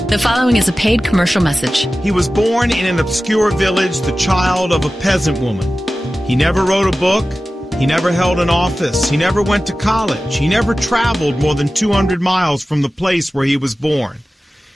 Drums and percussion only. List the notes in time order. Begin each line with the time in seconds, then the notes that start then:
0.09 kick, closed hi-hat
0.25 snare
0.35 closed hi-hat
0.51 kick, closed hi-hat
0.61 snare, closed hi-hat
0.88 kick, closed hi-hat
1.04 kick, closed hi-hat
1.14 closed hi-hat
1.40 kick, closed hi-hat
1.57 closed hi-hat
1.67 snare, closed hi-hat
1.93 kick, closed hi-hat
2.10 closed hi-hat
2.19 kick, closed hi-hat
2.35 snare
2.46 closed hi-hat
2.62 kick, closed hi-hat
2.72 snare, closed hi-hat
2.98 kick, closed hi-hat
3.14 closed hi-hat
3.24 closed hi-hat
3.51 kick, closed hi-hat
3.67 closed hi-hat
3.77 snare, closed hi-hat
4.03 kick, closed hi-hat
4.20 closed hi-hat
4.30 kick, closed hi-hat
4.46 snare
4.56 closed hi-hat
4.73 kick, closed hi-hat
4.82 snare, closed hi-hat
5.09 kick, snare, open hi-hat
5.25 kick, closed hi-hat
5.35 closed hi-hat
5.62 kick, closed hi-hat
5.78 closed hi-hat
5.88 snare, closed hi-hat
6.14 kick, closed hi-hat
6.31 closed hi-hat
6.41 kick, closed hi-hat
6.57 snare
6.67 closed hi-hat
6.83 kick, closed hi-hat
6.93 snare, closed hi-hat
7.19 kick, closed hi-hat
7.36 closed hi-hat
7.46 closed hi-hat
7.72 kick, closed hi-hat
7.88 closed hi-hat
7.98 snare, closed hi-hat
8.24 kick, closed hi-hat
8.41 closed hi-hat
8.51 kick, closed hi-hat
8.67 snare
8.77 closed hi-hat
8.93 kick, closed hi-hat
9.03 snare, closed hi-hat
9.30 kick, closed hi-hat
9.46 kick, closed hi-hat
9.56 closed hi-hat
9.82 kick, closed hi-hat
9.99 closed hi-hat
10.08 snare, closed hi-hat
10.35 kick, closed hi-hat
10.52 closed hi-hat
10.62 kick, closed hi-hat
10.78 snare
10.88 closed hi-hat
11.04 kick, closed hi-hat
11.14 snare, closed hi-hat
11.41 kick, closed hi-hat
11.57 closed hi-hat
11.67 closed hi-hat
11.93 kick, closed hi-hat
12.10 closed hi-hat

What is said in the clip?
The following is a paid commercial message. He was born in an obscure village, the child of a peasant woman. He never wrote a book. He never held an office. He never went to college. He never traveled more than 200 miles from the place where he was born.